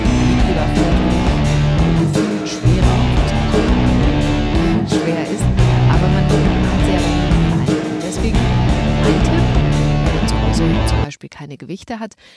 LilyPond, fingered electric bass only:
\new Staff \with { instrumentName = "Fingered electric bass" } { \clef bass \time 4/4 \key b \minor \tempo 4 = 87 b,,,8 d,,8. b,,,8 d,,8. e,,16 r4 b,,,16 | b,,,8 d,,8. b,,,8 d,,8. e,,16 r4 b,,,16 | b,,,8 d,,8. b,,,8 d,,8. e,,16 r4 b,,,16 | b,,,8 d,,8. b,,,8 d,,8. e,,16 a,,8 e,,16 a,,8 | }